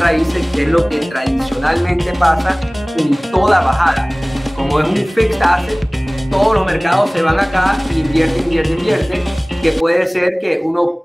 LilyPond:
<<
  \new Staff \with { instrumentName = "Clean electric guitar" } { \clef bass \time 4/4 \key c \minor \tempo 4 = 122 f4 r16 bes16 aes16 bes16 f16 r16 bes16 c'16 r16 bes16 r8 | f4 r16 bes16 aes16 bes16 f16 r16 bes16 c'16 r16 bes16 r8 | c4 r16 f16 ees16 f16 c16 r16 f16 g16 r16 f16 r8 | c4 r16 f16 ees16 f16 c16 r16 f16 g16 r16 f16 r8 |
c4 r16 f16 ees16 f16 c16 r16 f16 g16 r16 f16 r8 | }
  \new Staff \with { instrumentName = "Sub bass" } { \clef bass \time 4/4 \key c \minor f,,16 c,4~ c,16 c,16 r8. f,,4 f,8 | f,,16 c,4~ c,16 c,16 r4 f,8 c,16 c,16 g,,16 | c,16 g,,4~ g,,16 g,,16 r8. c,4 g,,8 | c,16 g,,4~ g,,16 g,,16 r4 g,,4~ g,,16 |
c,16 g,,4~ g,,16 g,,16 r8. c,4 g,,8 | }
  \new DrumStaff \with { instrumentName = "Drums" } \drummode { \time 4/4 <hh bd>16 sn16 <hho sn>16 sn16 <hh sn>8 <hh bd>16 sn16 hh16 hh16 <hh bd>16 sn16 <hh sn>16 sn16 <hh sn>16 bd16 | <hh bd>16 sn16 hh16 sn16 <hh sn>16 bd16 hh16 hh16 hh16 sn16 hh16 bd16 <hh sn>16 sn16 <hh bd>16 sn16 | <hh bd>16 sn16 <hho sn>16 sn16 <hh sn>8 <hh bd>16 sn16 hh16 hh16 <hh bd>16 sn16 <hh sn>16 sn16 <hh sn>16 bd16 | <hh bd>16 sn16 hh16 sn16 <hh sn>16 bd16 hh16 hh16 hh16 sn16 hh16 bd16 <hh sn>16 sn16 <hh sn>32 <hh sn>32 <hh sn>32 <hh sn>32 |
<hh bd>16 sn16 <hho sn>16 sn16 <hh sn>8 <hh bd>16 sn16 <hho sn>16 <hh bd>16 sn16 <hho sn>16 <hh bd>16 sn16 <hho sn>16 sn16 | }
>>